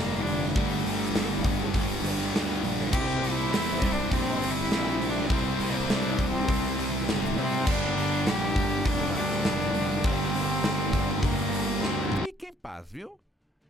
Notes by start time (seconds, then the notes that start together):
Already playing: F1 G2 D3 G3 A#3
0.12 snare
0.21 D4
0.26 G2 D3 G3, open hi-hat
0.51 A3
0.55 G1 G2 D3 G3, kick, open hi-hat
0.85 G1, open hi-hat
1.14 G1, snare, open hi-hat
1.44 G1, kick, open hi-hat
1.74 G1, kick, open hi-hat
2.03 G1, open hi-hat
2.21 snare
2.33 D2, snare, open hi-hat
2.63 A#1 G2 D3 G3, open hi-hat
2.91 C2 C3 G3 E4 G4 C5 G5, kick, crash
2.95 C4
3.23 C2, open hi-hat
3.32 E4
3.52 E2, snare, open hi-hat
3.82 C2, kick, open hi-hat
3.92 D4
4.11 A#1 C4, kick, open hi-hat
4.41 G1, open hi-hat
4.51 E4
4.70 A#1, snare, open hi-hat
5.00 C3 G3 C4, open hi-hat
5.10 D4
5.29 C2 C3 G3 C4 A5, kick, open hi-hat
5.59 C2, open hi-hat
5.70 A#3
5.88 C2 D4, snare, open hi-hat
6.19 C2, kick, open hi-hat
6.30 C4
6.48 C2, kick, open hi-hat
6.78 C2, open hi-hat
7.08 G1, snare, open hi-hat
7.37 C3 G3 C4, open hi-hat
7.66 G1 G2 D3 G3 G4 A#4, kick, crash
7.71 D4
7.96 G1, open hi-hat
8.26 A#1 G4, snare, open hi-hat
8.56 G1, kick, open hi-hat
8.85 F1 D4, kick, open hi-hat
9.15 D2 D4, open hi-hat
9.31 snare
9.44 F1, snare, open hi-hat
9.60 snare
9.74 G2 D3 G3, open hi-hat
10.03 G1 G2 D3 G3 C4 A#5, kick, open hi-hat
10.34 G1, open hi-hat
10.63 G1, snare, open hi-hat
10.93 G1, kick, open hi-hat
11.22 G1 A#3, kick, open hi-hat
11.51 G1, open hi-hat
11.81 D2 C4, snare
12.12 A#1 G2 D3 G3, mid tom